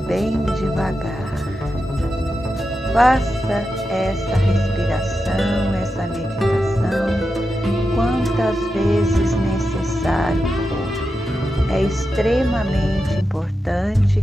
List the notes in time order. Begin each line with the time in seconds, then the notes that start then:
Already playing: E5
0.06 A2
0.20 D2
0.34 D2
0.48 D2
0.63 D3
0.77 D3
0.91 D2
1.05 A2
1.18 G2
1.33 D2
1.47 G2
1.61 D3
1.75 F2
1.89 C#3
2.03 A2
2.17 E2
2.31 A2
2.45 A2
2.59 A2 C#5
2.73 A2
2.87 A2
3.01 A2
3.15 E2 A4
3.29 A2
3.43 A2
3.57 A2
3.72 A2
3.86 A2
4.00 A2
4.14 E2
4.28 A2 A#4
4.42 A2
4.56 A2 C#5
4.70 A2
4.83 A2
4.98 A2
5.12 E2
5.26 A2
5.40 A2
5.54 A2
5.68 A2
5.82 A2
5.96 A2
6.10 E2
6.24 A2
6.38 A2
6.52 A2
6.66 A2
6.80 A2
6.94 A2
7.08 E2 A4
7.22 A2
7.36 A2
7.50 A2
7.64 A2 F4
7.78 A2
7.92 A2
8.06 E2
8.20 A2
8.34 A2
8.48 A2
8.62 A2
8.76 A2 E4
8.90 A2
9.04 E2
9.18 A2
9.32 A2
9.46 A2
9.60 A2
9.74 A2
9.88 A2
10.02 E2
10.16 A2
10.30 C#3
10.44 E2 G4
10.58 A2
10.72 G2
10.86 A2
11.00 D2 A4 A5
11.14 A2
11.28 D2
11.42 D2
11.56 D2
11.70 D3
11.84 D3
11.98 D2
12.12 A2 C#5
12.26 D2
12.40 D2
12.54 D2
12.68 D3 D5
12.82 D3
12.96 D2
13.10 A2